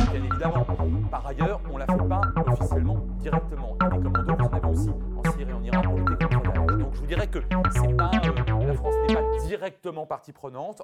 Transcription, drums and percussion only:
0.31 high woodblock medium
2.23 high woodblock medium
3.81 high woodblock medium
4.15 high woodblock medium
6.07 high woodblock medium
6.69 high woodblock medium
7.65 high woodblock medium
7.99 high woodblock medium

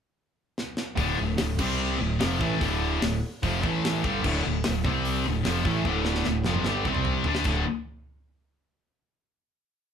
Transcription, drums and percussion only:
0.58 snare medium
0.77 snare medium
0.97 kick loud
0.97 open hi-hat medium
1.38 snare loud
1.38 open hi-hat medium
1.59 kick loud
1.59 crash loud
2.20 snare loud
2.20 open hi-hat medium
2.41 kick loud
2.61 kick loud
2.61 open hi-hat medium
3.02 snare loud
3.02 open hi-hat medium
3.43 kick loud
3.43 open hi-hat medium
3.63 kick loud
3.85 snare loud
3.85 open hi-hat medium
4.04 kick loud
4.24 kick loud
4.24 crash medium
4.64 snare loud
4.64 open hi-hat medium
4.85 kick loud
5.05 open hi-hat medium
5.45 snare loud
5.45 open hi-hat medium
5.65 kick loud
5.85 kick medium
6.05 snare medium
6.15 snare medium
6.24 snare medium
6.44 snare medium
6.55 mid tom medium
6.65 snare medium
6.85 kick medium
6.95 mid tom medium
7.05 floor tom medium
7.24 floor tom loud
7.35 snare medium
7.44 kick loud
7.44 crash medium

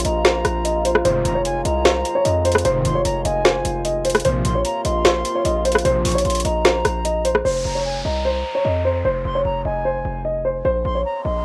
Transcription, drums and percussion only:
0.05 closed hi-hat medium
0.25 snare loud
0.25 closed hi-hat medium
0.45 cross-stick medium
0.45 closed hi-hat medium
0.65 closed hi-hat medium
0.85 closed hi-hat medium
0.95 cross-stick medium
1.05 closed hi-hat medium
1.25 closed hi-hat medium
1.45 closed hi-hat medium
1.65 closed hi-hat medium
1.85 snare loud
1.85 closed hi-hat medium
2.05 closed hi-hat medium
2.25 closed hi-hat medium
2.45 closed hi-hat medium
2.52 cross-stick medium
2.52 closed hi-hat medium
2.58 closed hi-hat medium
2.65 closed hi-hat medium
2.85 closed hi-hat medium
3.05 closed hi-hat medium
3.25 closed hi-hat medium
3.45 snare loud
3.45 closed hi-hat medium
3.65 closed hi-hat medium
3.85 closed hi-hat medium
4.05 closed hi-hat medium
4.10 closed hi-hat medium
4.15 cross-stick medium
4.15 closed hi-hat medium
4.20 closed hi-hat medium
4.25 closed hi-hat medium
4.45 closed hi-hat medium
4.65 closed hi-hat medium
4.85 closed hi-hat medium
5.05 snare loud
5.05 closed hi-hat medium
5.25 closed hi-hat medium
5.45 closed hi-hat medium
5.65 closed hi-hat medium
5.72 cross-stick medium
5.72 closed hi-hat medium
5.78 closed hi-hat medium
5.85 closed hi-hat medium
6.05 closed hi-hat soft
6.05 open hi-hat medium
6.12 closed hi-hat medium
6.18 closed hi-hat medium
6.25 closed hi-hat medium
6.30 closed hi-hat medium
6.35 closed hi-hat medium
6.40 closed hi-hat medium
6.45 closed hi-hat medium
6.65 snare loud
6.65 closed hi-hat medium
6.85 cross-stick medium
6.85 closed hi-hat medium
7.05 closed hi-hat medium
7.25 closed hi-hat medium
7.35 cross-stick medium

